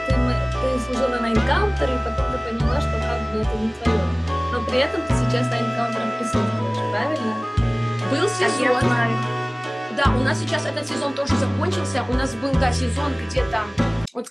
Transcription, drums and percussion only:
0.10 kick loud
0.10 ride medium
0.51 ride medium
0.93 ride medium
1.35 snare loud
1.35 ride medium
1.76 ride medium
2.18 kick medium
2.18 ride medium
2.60 kick loud
2.60 ride medium
3.02 ride medium
3.43 kick medium
3.43 ride medium
3.85 snare loud
3.85 ride medium
4.27 ride medium
4.69 ride medium
5.10 kick loud
5.10 ride medium
5.51 ride medium
5.92 ride medium
6.33 snare loud
6.33 ride medium
6.74 ride medium
7.16 ride medium
7.57 kick loud
7.57 ride medium
7.99 ride medium
8.40 ride medium
8.81 snare loud
8.81 ride medium
9.22 ride medium
9.63 ride medium
10.05 kick loud
10.05 ride medium
10.47 ride medium
10.88 snare soft
10.88 ride medium
11.31 snare loud
11.31 ride medium
11.72 ride medium
12.12 kick medium
12.12 ride medium
12.54 kick loud
12.54 ride medium
12.96 ride medium
13.36 kick medium
13.36 ride medium
13.78 snare loud
13.78 ride medium

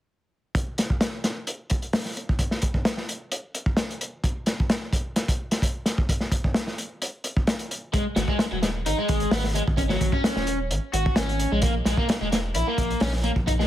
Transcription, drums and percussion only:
0.55 kick loud
0.55 closed hi-hat medium
0.78 snare soft
0.78 closed hi-hat medium
0.90 kick medium
1.01 snare loud
1.01 closed hi-hat medium
1.24 snare medium
1.24 closed hi-hat medium
1.47 closed hi-hat medium
1.70 kick medium
1.70 closed hi-hat medium
1.82 closed hi-hat soft
1.93 snare loud
1.93 open hi-hat medium
2.05 snare soft
2.17 closed hi-hat medium
2.29 kick medium
2.39 kick medium
2.39 closed hi-hat medium
2.51 snare soft
2.62 kick medium
2.62 closed hi-hat medium
2.74 kick medium
2.85 snare loud
2.85 closed hi-hat medium
2.97 snare soft
3.09 closed hi-hat medium
3.32 closed hi-hat medium
3.55 closed hi-hat medium
3.66 kick medium
3.77 snare loud
3.77 closed hi-hat medium
3.90 closed hi-hat soft
4.01 closed hi-hat medium
4.24 kick loud
4.24 closed hi-hat medium
4.46 snare soft
4.46 closed hi-hat medium
4.60 kick medium
4.70 snare loud
4.70 closed hi-hat medium
4.93 kick medium
4.93 closed hi-hat medium
5.16 snare soft
5.16 closed hi-hat medium
5.28 kick medium
5.28 closed hi-hat medium
5.51 snare soft
5.51 closed hi-hat medium
5.62 kick medium
5.62 closed hi-hat medium
5.86 snare soft
5.86 closed hi-hat medium
5.98 kick medium
6.09 kick loud
6.09 closed hi-hat medium
6.20 snare soft
6.32 kick medium
6.32 closed hi-hat medium
6.44 kick medium
6.54 snare loud
6.54 closed hi-hat medium
6.67 snare soft
6.78 closed hi-hat medium
7.02 closed hi-hat medium
7.24 closed hi-hat medium
7.37 kick medium
7.47 snare loud
7.47 closed hi-hat medium
7.59 closed hi-hat soft
7.71 closed hi-hat medium
7.94 kick loud
7.94 closed hi-hat medium
8.16 snare medium
8.16 closed hi-hat medium
8.28 kick medium
8.39 snare loud
8.39 closed hi-hat medium
8.62 snare soft
8.62 closed hi-hat medium
8.86 closed hi-hat medium
9.09 kick medium
9.09 closed hi-hat medium
9.20 closed hi-hat soft
9.31 snare loud
9.31 open hi-hat medium
9.44 snare soft
9.55 closed hi-hat medium
9.68 kick medium
9.77 kick medium
9.77 closed hi-hat medium
9.89 snare soft
10.01 kick medium
10.01 closed hi-hat medium
10.12 kick loud
10.24 snare loud
10.24 closed hi-hat medium
10.36 snare soft
10.47 closed hi-hat medium
10.71 closed hi-hat medium
10.94 closed hi-hat medium
11.06 kick medium
11.16 snare loud
11.16 closed hi-hat medium
11.29 closed hi-hat soft
11.39 closed hi-hat medium
11.62 kick loud
11.62 closed hi-hat medium
11.85 snare soft
11.85 closed hi-hat medium
11.97 kick loud
12.09 snare loud
12.09 closed hi-hat medium
12.32 snare medium
12.32 closed hi-hat medium
12.54 closed hi-hat medium
12.78 kick medium
12.78 closed hi-hat medium
12.90 closed hi-hat soft
13.00 snare loud
13.00 open hi-hat medium
13.13 snare soft
13.24 closed hi-hat medium
13.36 kick medium
13.47 kick loud
13.47 closed hi-hat medium
13.60 snare soft

